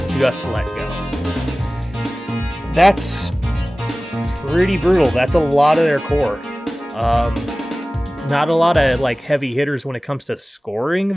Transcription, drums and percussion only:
0.20 snare, open hi-hat
0.32 snare
0.44 closed hi-hat
0.55 kick
0.67 closed hi-hat
0.90 closed hi-hat
1.13 snare, closed hi-hat
1.25 snare, closed hi-hat
1.36 snare, closed hi-hat
1.48 snare, closed hi-hat
1.59 kick, closed hi-hat
1.82 closed hi-hat
1.94 closed hi-hat
2.05 snare, closed hi-hat
2.28 snare, closed hi-hat
2.40 kick
2.51 closed hi-hat
2.74 closed hi-hat
2.97 snare, closed hi-hat
3.09 closed hi-hat
3.20 closed hi-hat
3.32 kick
3.43 kick, closed hi-hat
3.55 kick
3.66 closed hi-hat
3.89 snare, open hi-hat
4.01 snare
4.12 closed hi-hat
4.25 kick
4.36 closed hi-hat
4.47 snare
4.59 closed hi-hat
4.82 closed hi-hat
4.94 closed hi-hat
5.05 snare, closed hi-hat
5.28 kick, closed hi-hat
5.51 closed hi-hat
5.63 closed hi-hat
5.74 snare, closed hi-hat
5.97 snare, closed hi-hat
6.09 kick
6.20 closed hi-hat
6.44 closed hi-hat
6.67 snare, closed hi-hat
6.79 closed hi-hat
6.90 closed hi-hat
7.02 kick
7.13 kick, closed hi-hat
7.25 kick
7.36 snare, closed hi-hat
7.48 snare, closed hi-hat
7.59 snare, closed hi-hat
7.71 snare, closed hi-hat
7.82 closed hi-hat
7.94 kick
8.06 closed hi-hat
8.18 snare
8.29 closed hi-hat
8.52 closed hi-hat
8.64 closed hi-hat
8.75 kick, crash

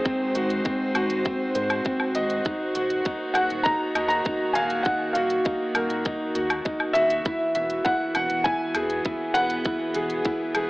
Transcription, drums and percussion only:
0.05 kick, closed hi-hat
0.35 closed hi-hat
0.50 closed hi-hat
0.65 kick, closed hi-hat
0.95 closed hi-hat, low woodblock
1.10 closed hi-hat
1.25 kick, closed hi-hat
1.55 closed hi-hat
1.70 closed hi-hat, low woodblock
1.85 kick, closed hi-hat
2.00 low woodblock
2.15 closed hi-hat
2.30 closed hi-hat
2.45 kick, closed hi-hat
2.75 closed hi-hat
2.90 closed hi-hat
3.05 kick, closed hi-hat
3.35 closed hi-hat, low woodblock
3.50 closed hi-hat
3.65 kick, closed hi-hat
3.95 closed hi-hat, low woodblock
4.10 closed hi-hat
4.25 kick, closed hi-hat
4.55 closed hi-hat
4.70 closed hi-hat
4.85 kick, closed hi-hat
5.15 closed hi-hat
5.30 closed hi-hat
5.45 kick, closed hi-hat
5.75 closed hi-hat, low woodblock
5.90 closed hi-hat
6.05 kick, closed hi-hat
6.35 closed hi-hat
6.50 closed hi-hat, low woodblock
6.65 kick, closed hi-hat
6.80 low woodblock
6.95 closed hi-hat
7.10 closed hi-hat
7.25 kick, closed hi-hat
7.55 closed hi-hat
7.70 closed hi-hat
7.85 kick, closed hi-hat
8.15 closed hi-hat, low woodblock
8.30 closed hi-hat
8.45 kick, closed hi-hat
8.75 closed hi-hat, low woodblock
8.90 closed hi-hat
9.05 kick, closed hi-hat
9.35 closed hi-hat
9.50 closed hi-hat
9.65 kick, closed hi-hat
9.94 closed hi-hat
10.10 closed hi-hat
10.25 kick, closed hi-hat
10.55 closed hi-hat, low woodblock

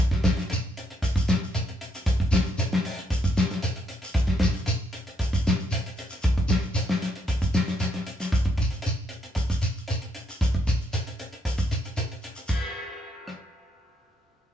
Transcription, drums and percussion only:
0.11 kick, snare, closed hi-hat
0.24 kick, snare, closed hi-hat, shekere
0.37 snare, closed hi-hat, shekere
0.50 closed hi-hat, shekere
0.77 closed hi-hat, shekere
0.90 closed hi-hat
1.02 kick, closed hi-hat, shekere
1.16 kick, closed hi-hat, shekere
1.28 snare, closed hi-hat, shekere
1.44 shekere
1.55 closed hi-hat, shekere
1.69 closed hi-hat
1.81 closed hi-hat, shekere
1.95 closed hi-hat, shekere
2.06 kick, closed hi-hat, shekere
2.20 kick, closed hi-hat
2.31 kick, snare, closed hi-hat, shekere
2.46 shekere
2.58 closed hi-hat, shekere
2.73 snare, closed hi-hat
2.85 open hi-hat, shekere
2.99 closed hi-hat
3.10 kick, closed hi-hat, shekere
3.24 kick, closed hi-hat, shekere
3.37 snare, closed hi-hat, shekere
3.50 snare, closed hi-hat, shekere
3.62 closed hi-hat, shekere
3.76 closed hi-hat
3.88 closed hi-hat, shekere
4.02 closed hi-hat, shekere
4.14 kick, closed hi-hat, shekere
4.27 kick, snare, closed hi-hat
4.39 kick, snare, closed hi-hat, shekere
4.53 closed hi-hat, shekere
4.66 closed hi-hat, shekere
4.93 closed hi-hat, shekere
5.07 closed hi-hat
5.19 kick, closed hi-hat, shekere
5.33 kick, closed hi-hat, shekere
5.47 snare, closed hi-hat, shekere
5.60 shekere
5.71 closed hi-hat, shekere
5.86 closed hi-hat
5.97 closed hi-hat, shekere
6.10 closed hi-hat, shekere
6.22 kick, closed hi-hat, shekere
6.38 kick, closed hi-hat
6.48 kick, snare, closed hi-hat, shekere
6.62 shekere
6.74 closed hi-hat, shekere
6.89 snare, closed hi-hat
7.02 snare, closed hi-hat, shekere
7.15 closed hi-hat
7.28 kick, closed hi-hat, shekere
7.42 kick, closed hi-hat, shekere
7.54 snare, closed hi-hat, shekere
7.67 snare, closed hi-hat, shekere
7.80 snare, closed hi-hat, shekere
7.94 snare, closed hi-hat
8.06 closed hi-hat, shekere
8.20 snare, closed hi-hat, shekere
8.32 kick, closed hi-hat, shekere
8.45 kick, closed hi-hat
8.57 kick, closed hi-hat, shekere
8.70 closed hi-hat, shekere
8.82 closed hi-hat
8.86 shekere
9.09 closed hi-hat, shekere
9.23 closed hi-hat
9.35 kick, closed hi-hat, shekere
9.50 kick, closed hi-hat, shekere
9.62 closed hi-hat, shekere
9.78 shekere
9.88 closed hi-hat, shekere
10.02 closed hi-hat
10.15 closed hi-hat, shekere
10.29 closed hi-hat, shekere
10.41 kick, closed hi-hat, shekere
10.54 kick, closed hi-hat
10.67 kick, closed hi-hat, shekere
10.81 shekere
10.93 closed hi-hat, shekere
11.07 closed hi-hat
11.19 closed hi-hat, shekere
11.33 closed hi-hat
11.45 kick, closed hi-hat, shekere
11.58 kick, closed hi-hat, shekere
11.71 closed hi-hat, shekere
11.85 closed hi-hat, shekere
11.97 closed hi-hat, shekere
12.12 closed hi-hat
12.22 closed hi-hat, shekere
12.35 closed hi-hat, shekere
12.47 kick, crash, shekere
13.27 cross-stick

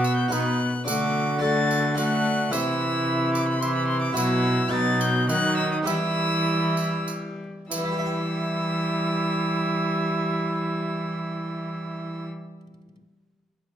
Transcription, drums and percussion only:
0.04 tambourine
0.32 tambourine
0.88 tambourine
1.71 tambourine
1.98 tambourine
2.53 tambourine
3.35 tambourine
3.62 tambourine
4.17 tambourine
5.01 tambourine
5.29 tambourine
5.87 tambourine
6.77 tambourine
7.08 tambourine
7.71 tambourine

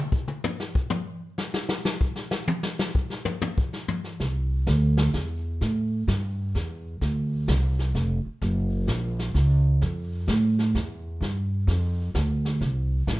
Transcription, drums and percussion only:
0.12 kick
0.28 mid tom
0.44 floor tom, hi-hat pedal
0.60 snare
0.75 kick
0.90 floor tom
1.38 snare
1.54 snare
1.69 snare
1.85 snare, hi-hat pedal
2.01 kick
2.15 snare
2.31 snare
2.48 high tom
2.63 snare
2.79 snare
2.95 kick
3.10 snare
3.25 floor tom, hi-hat pedal
3.42 floor tom
3.58 kick
3.73 snare
3.88 floor tom
4.04 snare
4.20 brush sweep, kick, snare
4.66 kick, snare, hi-hat pedal
4.97 snare
5.14 kick, snare
5.61 brush sweep, kick, snare
6.08 kick, snare, hi-hat pedal
6.55 kick, snare
7.01 brush sweep, kick, snare
7.48 kick, snare, hi-hat pedal
7.79 snare
7.95 kick, snare
8.42 brush sweep, kick, snare
8.87 kick, snare, hi-hat pedal
9.19 snare
9.35 kick, snare
9.81 brush sweep, kick, snare
10.27 kick, snare, hi-hat pedal
10.59 snare
10.75 kick, snare
11.21 brush sweep, kick, snare
11.68 kick, snare
12.14 kick, snare, hi-hat pedal
12.45 snare
12.61 brush sweep, kick, snare
13.07 kick, snare, hi-hat pedal

